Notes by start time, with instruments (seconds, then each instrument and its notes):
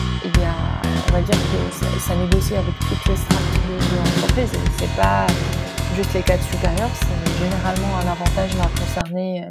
Already playing: picked electric bass B1
0.34 picked electric bass E1, kick, crash
0.59 picked electric bass E1
0.83 picked electric bass E2, crash
0.96 snare
1.08 picked electric bass E1, kick
1.32 picked electric bass E1, snare, crash
1.81 picked electric bass B1, crash
2.06 picked electric bass E1
2.32 picked electric bass E1, kick, crash
2.55 picked electric bass E1
2.80 picked electric bass E1, crash
3.06 picked electric bass E1, kick
3.29 picked electric bass E1, snare, crash
3.55 kick
3.79 picked electric bass B1, snare
4.05 snare
4.16 snare
4.29 picked electric bass E1, kick, ride
4.53 picked electric bass E1, ride
4.66 kick
4.78 picked electric bass E1, ride
5.03 picked electric bass G1, kick, ride
5.28 picked electric bass E1, snare, ride
5.53 ride
5.66 snare
5.78 picked electric bass E1, ride
6.02 picked electric bass E1, ride
6.27 picked electric bass E1, kick, ride
6.51 picked electric bass E1, ride
6.65 kick
6.76 picked electric bass E1, ride
7.02 picked electric bass E1, kick, ride
7.26 picked electric bass E1, snare, ride
7.51 picked electric bass E1, ride
7.64 snare
7.76 picked electric bass B1, ride
8.01 ride
8.26 picked electric bass E1, kick, ride
8.50 picked electric bass E1, ride
8.63 kick
8.75 picked electric bass E1, ride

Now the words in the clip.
y a, on va dire que ça, négocie avec toutes les strates de, de l'entreprise. C'est pas juste les cadres supérieurs. Généralement, un avantage va concerner